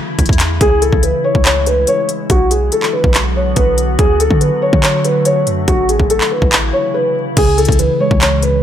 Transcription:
Already playing: ambient pad C#3 E3 A3 E4
0.19 808-style bass A1, kick, closed hi-hat
0.26 808-style bass E2, kick, closed hi-hat
0.33 closed hi-hat
0.40 clap, closed hi-hat
0.61 808-style bass C#2, ambient pad E3 G#3, felt piano G#4, kick, closed hi-hat
0.82 felt piano A4, closed hi-hat
0.93 808-style bass C#2, kick
1.03 felt piano B4, closed hi-hat
1.24 felt piano C#5
1.35 808-style bass C#2, kick
1.45 felt piano C#5, clap, closed hi-hat
1.66 felt piano B4, closed hi-hat
1.87 felt piano C#5, closed hi-hat
2.09 closed hi-hat
2.30 808-style bass B1, ambient pad D3 F#3 B3 F#4, felt piano F#4, kick, closed hi-hat
2.51 felt piano G#4, closed hi-hat
2.72 felt piano A4, closed hi-hat
2.83 clap
2.93 felt piano B4
3.04 808-style bass B1, kick
3.14 clap, closed hi-hat
3.36 felt piano C#5
3.56 808-style bass B1, felt piano B4, kick, closed hi-hat
3.78 closed hi-hat
3.99 808-style bass D2, ambient pad D3 F#3 A3, felt piano G#4, kick, closed hi-hat
4.20 felt piano A4, closed hi-hat
4.31 808-style bass D3, kick
4.41 felt piano B4, closed hi-hat
4.62 felt piano C#5
4.73 808-style bass D3, kick
4.83 felt piano C#5, clap, closed hi-hat
5.04 felt piano B4, closed hi-hat
5.25 felt piano C#5, closed hi-hat
5.47 808-style bass F#2, closed hi-hat
5.68 808-style bass A1, ambient pad C#3 E3 E4, felt piano F#4, kick, closed hi-hat
5.89 felt piano G#4, closed hi-hat
6.00 808-style bass A1, kick
6.10 felt piano A4, closed hi-hat
6.21 clap
6.32 felt piano B4
6.42 808-style bass A1, kick
6.52 clap, closed hi-hat
6.73 felt piano C#5
6.94 felt piano B4
7.37 808-style bass C#2, tine electric piano C#3, felt piano G#4, kick, closed hi-hat, crash
7.58 tine electric piano C#3, felt piano A4, closed hi-hat
7.65 808-style bass C#2, kick, closed hi-hat
7.72 closed hi-hat
7.79 tine electric piano E3, felt piano B4, closed hi-hat
8.00 tine electric piano G#3, felt piano C#5
8.11 808-style bass C#2, kick
8.21 tine electric piano C#3, felt piano C#5, clap, closed hi-hat
8.42 tine electric piano C#3, felt piano B4, closed hi-hat

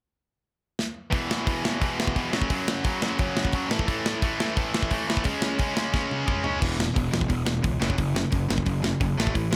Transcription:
0.79 snare
1.11 distorted electric guitar E2 B2 E3, kick, open hi-hat
1.31 snare
1.47 distorted electric guitar E2 B2 E3, kick, open hi-hat
1.63 distorted electric guitar E2 B2 E3, snare
1.80 distorted electric guitar E2 B2 E3, kick, open hi-hat
2.00 snare
2.07 kick
2.15 distorted electric guitar E2 B2 E3, kick, open hi-hat
2.32 distorted electric guitar F#2 C#3 F#3, snare
2.42 kick
2.50 distorted electric guitar F#2 C#3 F#3, kick, open hi-hat
2.68 snare
2.84 distorted electric guitar F#2 C#3 F#3, kick, open hi-hat
3.02 distorted electric guitar F#2 C#3 F#3, snare
3.19 distorted electric guitar F#2 C#3 F#3, kick, open hi-hat
3.37 snare
3.45 kick
3.52 distorted electric guitar F#2 C#3 F#3, kick, open hi-hat
3.71 distorted electric guitar A2 E3 A3, snare
3.79 kick
3.88 distorted electric guitar A2 E3 A3, kick, open hi-hat
4.06 snare
4.22 distorted electric guitar A2 E3 A3, kick, open hi-hat
4.39 distorted electric guitar A2 E3 A3, snare
4.56 distorted electric guitar A2 E3 A3, kick, open hi-hat
4.74 snare
4.83 kick
4.91 distorted electric guitar A2 E3 A3, kick, open hi-hat
5.07 distorted electric guitar A2 E3 A3, snare
5.17 kick
5.24 distorted electric guitar C#3 G#3 C#4, kick, open hi-hat
5.42 snare
5.59 distorted electric guitar C#3 G#3 C#4, kick, open hi-hat
5.74 distorted electric guitar C#3 G#3 C#4, snare
5.93 distorted electric guitar C#3 G#3 C#4, kick, snare
6.11 high tom
6.26 distorted electric guitar C#3 G#3 C#4, kick, mid tom
6.44 distorted electric guitar C#3 G#3 C#4, floor tom
6.59 picked electric bass E1, distorted electric guitar E2 B2 E3, kick, crash
6.78 distorted electric guitar E2 B2, snare
6.94 picked electric bass E1, distorted electric guitar E2 B2, kick, open hi-hat
7.11 picked electric bass E1, distorted electric guitar E2 B2, snare
7.21 kick
7.28 picked electric bass E1, distorted electric guitar E2 B2, kick, open hi-hat
7.45 picked electric bass E1, distorted electric guitar E2 B2, snare
7.62 picked electric bass C#2, distorted electric guitar E2 B2, kick, open hi-hat
7.80 picked electric bass F#1, distorted electric guitar F#2 C#3 F#3, snare
7.90 kick
7.98 picked electric bass F#1, distorted electric guitar F#2 C#3, kick, open hi-hat
8.15 distorted electric guitar F#2 C#3, snare
8.31 picked electric bass F#1, distorted electric guitar F#2 C#3, kick, open hi-hat
8.49 picked electric bass F#1, distorted electric guitar F#2 C#3, snare
8.58 kick
8.65 picked electric bass F#1, distorted electric guitar F#2 C#3, kick, open hi-hat
8.82 distorted electric guitar F#2 C#3, snare
9.00 picked electric bass F#1, distorted electric guitar F#2 C#3, kick, open hi-hat
9.17 picked electric bass A1, distorted electric guitar A2 E3 A3, snare
9.27 kick
9.33 picked electric bass A1, distorted electric guitar A2 E3, kick, open hi-hat
9.51 distorted electric guitar A2 E3

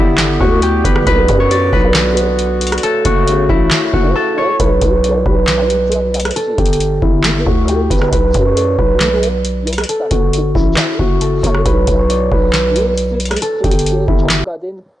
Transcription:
Already playing: 808-style bass G1, woodwind section D3 B3 G4, harp E4 G4 A4 B4
0.18 snare, clap, closed hi-hat
0.41 808-style bass D2, harp F#4, kick
0.62 harp G4, closed hi-hat
0.85 808-style bass G1, harp B4, kick, closed hi-hat
0.96 cross-stick
1.07 808-style bass B1, woodwind section D3 F#4, harp B4, kick, closed hi-hat
1.28 808-style bass F#2, kick, closed hi-hat
1.40 harp C#5
1.51 harp D5, closed hi-hat
1.73 808-style bass B1, harp B4, kick
1.95 snare, clap, closed hi-hat
2.17 closed hi-hat
2.39 closed hi-hat
2.61 closed hi-hat
2.67 closed hi-hat
2.72 cross-stick, closed hi-hat
2.78 closed hi-hat
2.83 woodwind section C#3 A3, harp A4, closed hi-hat
3.05 808-style bass F#1, harp F#4, kick, closed hi-hat
3.27 808-style bass G1, closed hi-hat
3.49 808-style bass A1, harp E4, kick
3.71 snare, clap, closed hi-hat
3.93 808-style bass F#1, harp F#4, kick
4.16 harp A4
4.38 harp C#5
4.60 808-style bass B1, harp B4, kick, closed hi-hat
4.81 808-style bass B1, kick, closed hi-hat
4.93 harp C#5
5.04 harp D5, closed hi-hat
5.26 808-style bass B1, harp B4, kick
5.48 snare, clap, closed hi-hat
5.70 closed hi-hat
5.92 closed hi-hat
6.14 closed hi-hat
6.20 closed hi-hat
6.25 cross-stick, closed hi-hat
6.31 closed hi-hat
6.36 harp A4, closed hi-hat
6.58 808-style bass G1, harp G4, kick, closed hi-hat
6.66 closed hi-hat
6.73 closed hi-hat
6.80 closed hi-hat
7.02 808-style bass G1, harp E4, kick
7.24 snare, clap, closed hi-hat
7.46 808-style bass D2, harp F#4, kick
7.68 harp G4, closed hi-hat
7.90 808-style bass G1, harp B4, kick, closed hi-hat
8.02 cross-stick
8.13 808-style bass B1, harp B4, kick, closed hi-hat
8.34 808-style bass F#2, kick, closed hi-hat
8.46 harp C#5
8.57 harp D5, closed hi-hat
8.79 808-style bass B1, harp B4, kick
9.00 snare, clap, closed hi-hat
9.23 closed hi-hat
9.45 closed hi-hat
9.67 closed hi-hat
9.73 closed hi-hat
9.78 cross-stick, closed hi-hat
9.84 closed hi-hat
9.89 harp A4, closed hi-hat
10.11 808-style bass F#1, harp F#4, kick, closed hi-hat
10.33 808-style bass G1, closed hi-hat
10.55 808-style bass A1, harp E4, kick
10.77 snare, clap, closed hi-hat
10.99 808-style bass F#1, harp F#4, kick
11.21 harp A4, closed hi-hat
11.43 808-style bass F#1, harp C#5, kick, closed hi-hat
11.55 cross-stick
11.66 808-style bass B1, harp B4, kick, closed hi-hat
11.87 808-style bass B1, kick, closed hi-hat
11.99 harp C#5
12.10 harp D5, closed hi-hat
12.32 808-style bass B1, harp B4, kick
12.53 snare, clap, closed hi-hat
12.76 closed hi-hat
12.97 closed hi-hat
13.20 closed hi-hat
13.25 closed hi-hat
13.31 cross-stick, closed hi-hat
13.36 closed hi-hat
13.42 harp A4, closed hi-hat
13.64 808-style bass G1, harp G4, kick, closed hi-hat
13.71 closed hi-hat
13.79 closed hi-hat
13.86 closed hi-hat
14.08 808-style bass G1, harp E4, kick
14.30 snare, clap, closed hi-hat

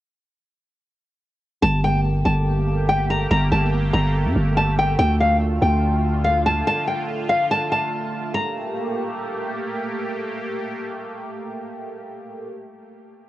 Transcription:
1.62 808-style bass G1, analog synth pad A3 A#3 G4, nylon-string guitar A5
1.84 nylon-string guitar G5
2.25 808-style bass G1, nylon-string guitar A5
2.89 nylon-string guitar G5
3.10 nylon-string guitar A#5
3.31 808-style bass G1, nylon-string guitar A#5
3.52 808-style bass G1, nylon-string guitar A5
3.93 808-style bass G1, nylon-string guitar A#5
4.25 808-style bass G2
4.36 808-style bass G1
4.57 nylon-string guitar A5
4.79 nylon-string guitar G5
4.99 808-style bass D2, analog synth pad D3 F4, nylon-string guitar G5
5.20 nylon-string guitar F5
5.62 808-style bass D2, nylon-string guitar G5
6.24 nylon-string guitar F5
6.46 nylon-string guitar A5
6.67 nylon-string guitar A5
6.87 nylon-string guitar G5
7.29 nylon-string guitar F5
7.51 nylon-string guitar A5
7.72 nylon-string guitar A5
8.34 analog synth pad A3 A#3 G4, nylon-string guitar A#5

